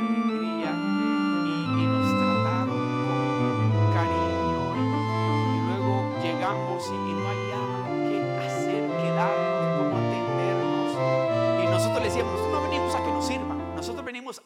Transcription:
Already playing: A3 A#3 D6
0.29 A3 E6
0.46 E4
0.63 F3 D4 F6
0.80 G3
0.97 A3
1.15 G3
1.32 F3
1.49 E3
1.65 A2 C4 C5 E6
1.73 D6
1.80 E6
2.00 G2
2.18 B3
2.34 A2 A3
2.52 C4
2.68 B2 D4 B4 D6
3.03 C3
3.37 B2
3.55 A2
3.71 G#2 E4 B4 B5
4.07 F2
4.41 E2
4.58 B2
4.75 A2 C4 A4 C6
4.92 D4
5.10 E4
5.28 D4
5.45 C4
5.62 B3
5.79 A2 C4 C5 A5
5.97 D4
6.14 B2 E4 G5
6.32 D4
6.49 C3 E4 A5
6.67 F4
6.83 G2 G4 B4 B5
7.18 A2 C6
7.53 B2 B5
7.69 A5
7.85 D3 F4 D5 F5
8.21 C3
8.39 G4
8.55 D3 F4
8.73 A4
8.89 E3 G4 C5 E5
9.24 F3
9.58 E3
9.76 D3
9.92 A#2 F4 A#4 D5
10.27 C3 A4
10.61 D3 A#4
10.96 C3 E4 C5 E5
11.30 A#2 D5
11.65 A2 C5
11.83 A#4
12.01 F2 F4 C5 A5
12.19 G4
12.36 A4
12.53 G4
12.71 F4
12.89 E4
13.06 D4
13.23 C4
13.41 D4
13.58 E4
13.76 F4
13.94 E4

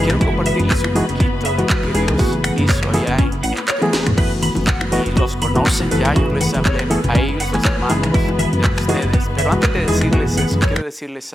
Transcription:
Already playing: F#1 E3 G#3 B3 D#4 G#4 B4
0.10 C#2, finger snap, closed hi-hat
0.20 F#1 E3 G#3 E4 F#4, kick, closed hi-hat
0.46 E5, open hi-hat
0.59 F#1, closed hi-hat
0.71 B4, kick, clap, closed hi-hat
0.84 finger snap
0.95 E3 G#3 D#4 F#4 G#4, open hi-hat
1.09 F#1, closed hi-hat
1.20 B3, kick, closed hi-hat
1.45 E5, open hi-hat
1.58 E3 G#3 F#4, closed hi-hat
1.70 B4, kick, clap, closed hi-hat
1.83 E1
1.94 E1 E3 G#3 D#4 G#4, open hi-hat
2.08 C#2, finger snap, closed hi-hat
2.18 F#1 E3 A3 B3 F#4 G#4, kick, closed hi-hat
2.33 closed hi-hat
2.44 F#5, finger snap, open hi-hat
2.58 F#1, closed hi-hat
2.69 C#5, kick, clap, closed hi-hat
2.83 finger snap, closed hi-hat
2.93 E3 A3 B3 G#4 A4, open hi-hat
3.07 F#1, closed hi-hat
3.18 C#4, kick, closed hi-hat
3.32 closed hi-hat
3.43 A1 F#5, open hi-hat
3.57 clap, closed hi-hat
3.68 C#5, clap, closed hi-hat
3.81 E3 A3 B3 G#4, closed hi-hat, high tom
3.93 E1 B4, snare, open hi-hat
4.07 E1, finger snap, closed hi-hat, mid tom
4.17 F#1 E3 A3 B3 F#4 B4, kick, closed hi-hat, crash, high bongo
4.42 B5, open hi-hat, high conga
4.55 F#1, closed hi-hat, high bongo
4.67 F#5, kick, clap, closed hi-hat
4.81 finger snap, high bongo
4.92 E3 A3 B3 F#4 D#5, open hi-hat
5.06 F#1, closed hi-hat
5.16 F#4, kick, closed hi-hat, high bongo
5.42 B5, open hi-hat, high bongo, high conga
5.55 E3 A3 B3 F#4, closed hi-hat, low conga
5.66 F#5, kick, clap, closed hi-hat
5.80 E1, high bongo
5.91 F#1 E3 A3 B3 A4 B4, open hi-hat, high conga
6.05 C#2, finger snap, closed hi-hat, high bongo
6.15 F#1 E3 A3 B3 F#4 G#4, kick, closed hi-hat
6.30 low conga
6.40 F#5, open hi-hat, high bongo, high conga
6.54 F#1, closed hi-hat
6.65 C#5, kick, clap, closed hi-hat, high bongo
6.79 finger snap, closed hi-hat
6.90 E3 A3 B3 G#4 A4, open hi-hat
7.04 F#1, closed hi-hat, high bongo, low conga
7.15 C#4, kick, closed hi-hat, high conga
7.28 high bongo
7.40 F#5, open hi-hat
7.53 E3 A3 B3 G#5, clap, closed hi-hat
7.64 C#5, kick, clap, closed hi-hat, high bongo
7.78 E1
7.89 F#1 E3 G#3 D#4 G#4, open hi-hat, high bongo
8.03 C#2, finger snap, closed hi-hat, high conga
8.14 F#1 E3 G#3 E4 F#4, kick, closed hi-hat
8.28 high bongo
8.39 E5, open hi-hat, high conga
8.52 F#1, closed hi-hat, high bongo
8.64 B4, kick, clap, closed hi-hat
8.78 finger snap
8.88 E3 G#3 D#4 F#4 G#4, open hi-hat, high bongo
9.02 F#1, closed hi-hat
9.13 B3, kick, closed hi-hat, high bongo
9.38 E5, open hi-hat, high conga
9.51 E3 G#3 F#4, closed hi-hat, high bongo, low conga
9.63 B4, kick, clap, closed hi-hat
9.76 E1, high bongo
9.88 E1 E3 G#3 D#4 G#4, open hi-hat, high conga
10.01 C#2, finger snap, closed hi-hat
10.12 F#1 E3 A3 B3 F#4 G#4, kick, closed hi-hat, high bongo
10.25 low conga
10.37 F#5, open hi-hat, high bongo, high conga
10.51 F#1, closed hi-hat
10.62 C#5, kick, clap, closed hi-hat
10.76 finger snap, closed hi-hat, high bongo

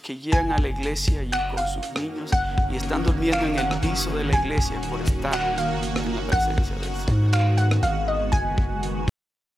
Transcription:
0.32 F#1 D#3 A#3 C#4 F#4 G#5, kick, closed hi-hat
0.58 F#1, kick
0.83 closed hi-hat
1.08 F#1, kick, closed hi-hat
1.32 F#5, finger snap, closed hi-hat
1.57 F5, closed hi-hat
1.83 closed hi-hat
1.96 cross-stick
2.32 F#1 F#5, kick, closed hi-hat
2.58 F#1, kick
2.83 closed hi-hat
3.08 F#1, kick, closed hi-hat
3.33 F5, finger snap, closed hi-hat
3.58 F#5, closed hi-hat
3.71 cross-stick
3.83 F#1, closed hi-hat
4.20 G#1
4.33 D#1 A#3 G#5, kick, closed hi-hat
4.58 D#1, kick
4.83 closed hi-hat
5.08 D#1, kick, closed hi-hat
5.33 F#5, finger snap, closed hi-hat
5.58 F5, closed hi-hat
5.70 F#1
5.83 closed hi-hat
5.96 cross-stick
6.32 G#1 D#3 G#3 B3 F#5, kick, closed hi-hat
6.58 F#1, kick
6.83 closed hi-hat
7.08 G#2, kick, closed hi-hat
7.33 F5, finger snap, closed hi-hat
7.58 F#5, closed hi-hat
7.71 cross-stick
7.83 G#1 F5, closed hi-hat
8.08 D#5
8.32 F#1 A#3 C#4 G#5, kick, closed hi-hat
8.58 F#1, kick
8.83 closed hi-hat

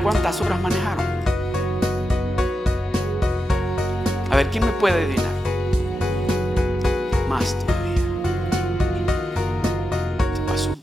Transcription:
Already playing: F#1 D#3 F3 F#3 A#3 F4 F#4 A#4 C#5 D#5
0.15 F4 F#4 D#5, kick, closed hi-hat, tambourine
0.42 F#1 F4 F#4 F5, closed hi-hat, tambourine
0.70 F#1 F4 F#4 C#5, snare, closed hi-hat, tambourine
0.98 F1 F4 F#4 F5, closed hi-hat, tambourine
1.26 F#1 F#3 B3 F#4 B4 D#5, kick, closed hi-hat
1.54 F#1 F#4 B4 C#5, closed hi-hat, tambourine
1.82 F#1 F#4 B4 D#5, snare, closed hi-hat, tambourine
2.10 F#1 F#4 B4 D#5, kick, snare, closed hi-hat, tambourine
2.38 F#4 B4 C#5, kick, closed hi-hat, tambourine
2.66 F#1 F#4 B4 D#5, kick, closed hi-hat, tambourine
2.94 F#1 G#3 F#4 G#4 B4 C#5, snare, closed hi-hat, tambourine
3.22 F1 F#4 B4 D#5, kick, open hi-hat, tambourine
3.50 F#1 C#3 F#3 A#3 F#4 A#4 C#5, kick, closed hi-hat, tambourine
3.78 F#1 F#4 A#4 D#5, closed hi-hat, tambourine
4.06 F#1 F#4 A#4 C#5, snare, closed hi-hat, tambourine
4.33 F#1 F#4 A#4 C#5, kick, closed hi-hat
4.61 G#3 F#4 G#4 A#4 C#5, kick, closed hi-hat, tambourine
4.89 F#1 F#4 A#4 C#5, closed hi-hat, tambourine
5.17 F#1 F#4 A#4 D#5, snare, closed hi-hat, tambourine
5.45 F#1 D#3 F#3 G#3 B3 F#4 G#4 B4, closed hi-hat, tambourine
5.73 kick, closed hi-hat
6.01 F#1 F#4 G#4 B4, closed hi-hat, tambourine
6.28 F#1 F#4 G#4 B4, snare, closed hi-hat, tambourine
6.56 F#1 F#4 G#4 B4, kick, snare, closed hi-hat, tambourine
6.84 F#4 G#4 B4, kick, closed hi-hat, tambourine
7.12 F#1 F#4 G#4 A#4, kick, closed hi-hat, tambourine
7.40 F#1 F#4 G#4 B4, snare, closed hi-hat, tambourine
7.68 F#1 D#3 F3 F#3 A#3 F4 D#5, kick, closed hi-hat, tambourine
7.96 kick, closed hi-hat, tambourine
8.24 F#1 F4 F#4 F#5, closed hi-hat, tambourine
8.52 F#1 F4 F#4 F#5, snare, closed hi-hat, tambourine
8.80 F#1 F4 F#4 D#5, kick, closed hi-hat, tambourine
9.08 F4 F#4 D#5, kick, closed hi-hat, tambourine
9.36 F#1 F4 F#4 A#4, closed hi-hat, tambourine
9.64 F#1 F3 F4 F#4 D#5, snare, closed hi-hat, tambourine
9.91 F1 F4 F#4 D#5, closed hi-hat, tambourine
10.19 F#1 C#3 D#3 D#4 F#4 A#4 C#5, kick, closed hi-hat
10.47 F#1 F#4 A#4 C#5, closed hi-hat, tambourine

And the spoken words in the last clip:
cuántas horas manejaron? A ver, ¿quién me puede adivinar? Más todavía. Se pasó un